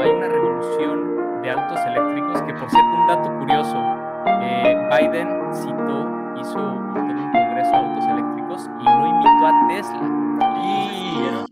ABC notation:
X:1
M:6/8
L:1/16
Q:3/8=52
K:Eb
V:1 name="Clean electric guitar"
B8 z4 | z2 b4 g4 f2 | e8 z4 | z2 f2 g4 z2 a2 |
b6 g4 z2 |]
V:2 name="Upright piano"
z8 g f d2 | z12 | z12 | z12 |
z12 |]
V:3 name="Upright piano" clef=bass
[F,,DF]2 F,2 D2 F4 D2 | E,,2 B,,2 E,2 B,4 G,2 | B,,,2 B,,2 E,2 B,4 G,2 | D,,2 B,,2 D,2 D4 B,2 |
D,,2 B,,2 D,2 D4 B,2 |]